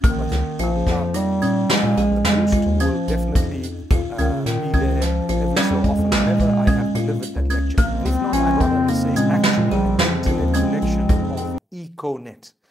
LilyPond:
<<
  \new Staff \with { instrumentName = "Kalimba" } { \time 7/4 \key bes \dorian \tempo 4 = 109 bes4 f'4 ees'8 des'4 aes'4 f'8 des'4 ees'4 | f'8 des'4 des'4 f'8 des'4 bes4 des'8 f'4 des'8 | bes4 f'4 ees'8 des'4 aes'4 f'8 des'4 ees'4 | }
  \new Staff \with { instrumentName = "Bass clarinet" } { \clef bass \time 7/4 \key bes \dorian ees4 f4 g4 aes4 aes4 f4. r8 | r8 ees16 des16 ees4 f4 g8 aes2. r8 | bes8 c'8 des'8 c'8 bes8 aes4 g8 f4 aes4. r8 | }
  \new Staff \with { instrumentName = "Analog synth pad" } { \clef bass \time 7/4 \key bes \dorian r1. r4 | r1. r4 | <des f aes c'>1.~ <des f aes c'>4 | }
  \new Staff \with { instrumentName = "Analog synth bass" } { \clef bass \time 7/4 \key bes \dorian bes,,8 des,16 r16 bes,,8 f,4 bes,8 r16 bes,16 bes,,16 bes,,16 f,8. ees,8 r16 bes,,8 f,4 | f,16 r16 des,16 r16 bes,16 r16 des,4 bes,,8 r16 f,16 f,16 f,16 bes,,16 bes,4~ bes,16 bes,8 r16 des,8. | bes,,8 des,16 r16 bes,,8 f,4 bes,8 r16 bes,16 bes,,16 bes,,16 f,8. ees,8 r16 bes,,8 f,4 | }
  \new DrumStaff \with { instrumentName = "Drums" } \drummode { \time 7/4 <hh bd>8 <hh sn>8 hh8 <hh bd sn>8 hh8 hh8 <hh sn>8 hh8 <hh sn>8 <hh bd>8 hh8 hh8 <hh bd>8 hh8 | <hh bd>8 hh8 <hh sn>8 <hh bd>8 <hh sn>8 hh8 <hh sn>8 <hh bd>8 <hh sn>8 <hh bd>8 <hh bd>8 hh8 hh8 hh8 | <hh bd>8 hh8 hh8 <hh bd>8 hh8 hh8 <hh sn>8 hh8 <hh sn>8 <hh bd>8 hh8 hh8 <hh bd>8 hh8 | }
>>